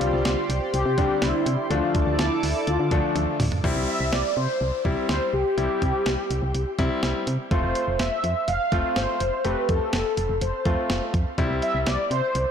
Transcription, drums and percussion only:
0.01 closed hi-hat medium
0.25 snare loud
0.25 closed hi-hat medium
0.50 closed hi-hat medium
0.74 closed hi-hat medium
0.98 kick medium
0.98 closed hi-hat medium
1.22 snare loud
1.22 closed hi-hat medium
1.46 closed hi-hat medium
1.71 closed hi-hat medium
1.95 kick medium
1.95 closed hi-hat medium
2.19 snare loud
2.19 closed hi-hat medium
2.43 open hi-hat medium
2.67 closed hi-hat medium
2.91 kick medium
2.91 closed hi-hat medium
3.16 closed hi-hat medium
3.16 high tom medium
3.40 mid tom loud
3.40 open hi-hat medium
3.52 floor tom medium
3.64 kick loud
4.13 snare loud
4.85 kick medium
5.09 snare loud
5.58 closed hi-hat medium
5.82 kick medium
5.82 closed hi-hat medium
6.06 snare loud
6.06 closed hi-hat medium
6.31 closed hi-hat medium
6.55 closed hi-hat medium
6.79 kick medium
6.79 closed hi-hat medium
7.03 snare loud
7.03 closed hi-hat medium
7.27 closed hi-hat medium
7.51 kick loud
7.51 closed hi-hat medium
7.75 closed hi-hat medium
7.99 snare loud
7.99 closed hi-hat medium
8.24 closed hi-hat medium
8.48 closed hi-hat medium
8.72 kick medium
8.72 closed hi-hat medium
8.96 snare loud
8.96 closed hi-hat medium
9.20 closed hi-hat medium
9.45 closed hi-hat medium
9.69 kick medium
9.69 closed hi-hat medium
9.93 snare loud
9.93 closed hi-hat medium
10.17 closed hi-hat medium
10.41 closed hi-hat medium
10.65 kick medium
10.65 closed hi-hat medium
10.90 snare loud
10.90 closed hi-hat medium
11.14 kick medium
11.14 closed hi-hat medium
11.38 kick loud
11.38 closed hi-hat medium
11.62 closed hi-hat medium
11.86 snare loud
11.86 closed hi-hat medium
12.11 closed hi-hat medium
12.35 closed hi-hat medium

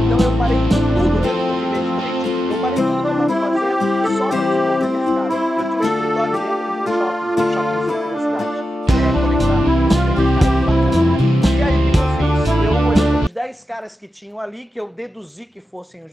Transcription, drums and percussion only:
0.18 snare medium
0.18 closed hi-hat medium
0.70 snare medium
0.70 closed hi-hat medium
8.89 kick loud
8.89 crash loud
9.40 closed hi-hat medium
9.90 snare medium
9.90 closed hi-hat medium
10.41 kick loud
10.41 closed hi-hat medium
10.92 closed hi-hat medium
11.43 snare medium
11.43 closed hi-hat medium
11.94 kick loud
11.94 closed hi-hat medium
12.45 closed hi-hat medium
12.96 snare medium
12.96 closed hi-hat medium

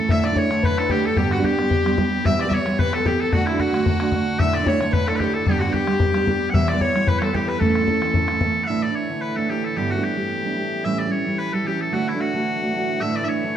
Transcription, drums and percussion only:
0.09 bodhran medium
0.24 bodhran medium
0.36 bodhran medium
0.51 bodhran medium
0.63 bodhran medium
0.78 bodhran medium
0.84 bodhran soft
0.90 bodhran medium
1.16 bodhran medium
1.31 bodhran medium
1.44 bodhran medium
1.59 bodhran medium
1.71 bodhran medium
1.86 bodhran medium
1.92 bodhran soft
1.98 bodhran medium
2.25 bodhran medium
2.40 bodhran medium
2.51 bodhran medium
2.66 bodhran medium
2.79 bodhran medium
2.93 bodhran medium
2.99 bodhran soft
3.06 bodhran medium
3.33 bodhran medium
3.47 bodhran medium
3.60 bodhran medium
3.74 bodhran medium
3.86 bodhran medium
4.00 bodhran medium
4.07 bodhran soft
4.12 bodhran medium
4.39 bodhran medium
4.53 bodhran medium
4.66 bodhran medium
4.81 bodhran medium
4.93 bodhran medium
5.08 bodhran medium
5.15 bodhran soft
5.20 bodhran medium
5.46 bodhran medium
5.61 bodhran medium
5.74 bodhran medium
5.87 bodhran medium
6.00 bodhran medium
6.14 bodhran medium
6.21 bodhran soft
6.27 bodhran medium
6.54 bodhran medium
6.68 bodhran medium
6.81 bodhran medium
6.96 bodhran medium
7.07 bodhran medium
7.22 bodhran medium
7.35 bodhran medium
7.61 bodhran medium
7.75 bodhran medium
7.88 bodhran medium
8.02 bodhran medium
8.14 bodhran medium
8.28 bodhran medium
8.35 bodhran soft
8.41 bodhran medium

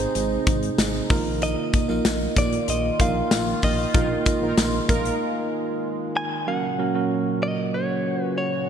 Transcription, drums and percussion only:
0.00 closed hi-hat medium
0.15 closed hi-hat medium
0.15 tambourine soft
0.47 kick loud
0.47 closed hi-hat medium
0.47 tambourine soft
0.63 closed hi-hat soft
0.78 snare loud
0.78 closed hi-hat medium
0.78 tambourine medium
1.10 kick loud
1.10 open hi-hat medium
1.10 tambourine soft
1.42 closed hi-hat medium
1.42 tambourine soft
1.73 kick medium
1.73 closed hi-hat medium
1.73 tambourine medium
1.89 tambourine soft
2.05 snare loud
2.05 closed hi-hat medium
2.05 tambourine medium
2.36 kick medium
2.36 closed hi-hat medium
2.36 tambourine soft
2.53 closed hi-hat medium
2.68 closed hi-hat medium
2.68 tambourine soft
2.99 kick medium
2.99 closed hi-hat medium
2.99 tambourine soft
3.31 snare loud
3.31 closed hi-hat medium
3.31 tambourine medium
3.62 kick medium
3.62 open hi-hat medium
3.62 tambourine soft
3.79 tambourine soft
3.94 kick loud
3.94 closed hi-hat medium
3.94 tambourine soft
4.26 kick medium
4.26 closed hi-hat medium
4.26 tambourine medium
4.57 snare loud
4.57 closed hi-hat medium
4.57 tambourine medium
4.89 kick medium
4.89 closed hi-hat medium
4.89 tambourine soft
5.05 closed hi-hat medium

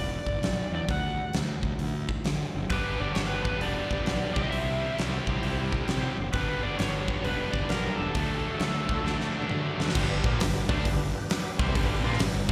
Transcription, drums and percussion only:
0.26 kick medium
0.43 snare loud
0.43 open hi-hat soft
0.89 kick loud
0.89 open hi-hat soft
1.33 snare loud
1.33 open hi-hat soft
1.63 kick medium
1.79 open hi-hat soft
2.09 kick medium
2.24 snare loud
2.24 open hi-hat soft
2.70 kick loud
2.70 open hi-hat soft
3.15 snare loud
3.15 open hi-hat soft
3.45 kick medium
3.61 open hi-hat soft
3.91 kick medium
4.06 snare loud
4.06 open hi-hat soft
4.36 kick loud
4.52 open hi-hat soft
4.99 snare loud
4.99 open hi-hat soft
5.27 kick medium
5.43 open hi-hat soft
5.72 kick medium
5.88 snare medium
5.88 open hi-hat soft
6.33 kick loud
6.33 open hi-hat soft
6.79 snare loud
6.79 open hi-hat soft
7.08 kick medium
7.24 open hi-hat soft
7.54 kick medium
7.69 snare medium
7.69 open hi-hat soft
8.15 kick loud
8.15 open hi-hat soft
8.60 snare loud
8.60 open hi-hat soft
8.89 kick medium
9.06 snare soft
9.21 snare soft
9.42 mid tom medium
9.49 mid tom medium
9.80 snare medium
9.89 snare medium
9.95 kick loud
9.95 crash loud
10.24 kick loud
10.40 snare loud
10.40 open hi-hat medium
10.69 kick loud
10.85 kick medium
10.85 open hi-hat medium
11.30 snare loud
11.30 open hi-hat medium
11.59 kick loud
11.75 kick loud
11.75 open hi-hat medium
12.13 snare soft
12.19 snare loud
12.19 open hi-hat medium

